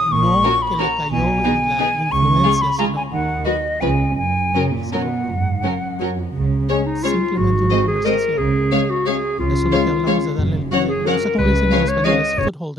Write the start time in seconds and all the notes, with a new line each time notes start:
Already playing: D#6
0.12 A#1 A#2 C#6
0.44 C#4 F#4 A#4
0.62 B5
0.80 C#4 F#4 A#4 A#5
1.11 B1 B2 G#5
1.44 B3 D#4 G#4
1.79 B3 D#4 G#4
2.12 C#2 C#3 C#6
2.43 G#3 F4 G#4
2.62 B5
2.79 G#3 F4 G#4 A#5
2.96 G#5
3.12 D#2 D#3 F#5
3.45 F#3 F#4 B4 D#5
3.81 C#2 C#3 F3 C#4 B4 G#5
4.17 F#1 F#2 G#5
4.54 C#3 F#3 C#4 A#4
4.74 A#2
4.92 B2 F#3 C#4 A#4 F#5
5.28 F#1 A#2
5.36 G#2
5.63 F#2 F#3 C#4 A#4
6.01 F#3 C#4 A#4
6.19 F2
6.36 C#2 C#3
6.69 G#3 C#4 C#5
6.86 D#4
7.03 G#3 C#4 F4 C#5
7.37 G#1 G#2 F#4
7.71 G#3 C4 C5 D#5
7.88 G#4
8.04 G#3 C4 A#4 C5 D#5
8.37 C#2 C#3 G#4
8.71 G#3 C#4 C#5 F5
8.90 F#4
9.06 G#3 C#4 G#4 C#5 F5
9.39 C#2 C#3 F4
9.71 G#3 C#4 C#5 F5
10.06 G#3 C#4 C#5 F5
10.38 F#1 F#2
10.71 F#3 C#4 F#4 C#5 F#5
10.88 G#4
11.06 F#3 C#4 A#4 C#5 F#5
11.38 C#2 C#3 B4
11.71 F3 G#3 C#4 C#5 F5
11.88 C#5
12.04 F3 G#3 C#4 C#5 D#5 F5
12.38 F#1 F#2 C#5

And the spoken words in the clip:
no que le cayó y la, la influencia, sino la sacó. Simplemente una conversación. Eso es lo que hablamos de darle el pie. No sé cómo lo dicen en español, es foothold